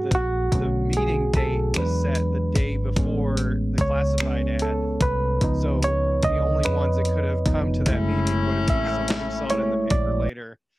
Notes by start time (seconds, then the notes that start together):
Already playing: F#3 G#3 D#4 F#4 G#4
0.11 A#1 F#4, kick, closed hi-hat
0.52 B1 D3 A3 C#4, kick, closed hi-hat
0.93 G#4, closed hi-hat
1.33 B1 A4, kick, closed hi-hat
1.74 E2 F#3 G#3 D4, finger snap, closed hi-hat
1.78 B4
2.15 closed hi-hat
2.55 G#1, kick, closed hi-hat
2.96 A1 G#3 B3 C#4, kick, closed hi-hat
3.37 closed hi-hat
3.78 C#2 C#5, kick, closed hi-hat
4.18 G#3 B3 C#4, finger snap, closed hi-hat
4.59 A4, closed hi-hat
5.01 C2 B4, kick, closed hi-hat
5.41 C#2 F3 B3 D#4, kick, closed hi-hat
5.83 C#5, closed hi-hat
6.23 C#2 D#5, kick, closed hi-hat
6.63 F2 B4, finger snap, closed hi-hat
7.05 closed hi-hat
7.46 F1 F3 B3 D#4, kick, closed hi-hat
7.86 F#1 G#3 A3 C#4 E4, kick, closed hi-hat
8.27 closed hi-hat
8.68 A1 E5, kick, closed hi-hat
9.08 snare, closed hi-hat
9.50 G#3 A3 E4 C#5, closed hi-hat
9.90 A#1 D5, kick, closed hi-hat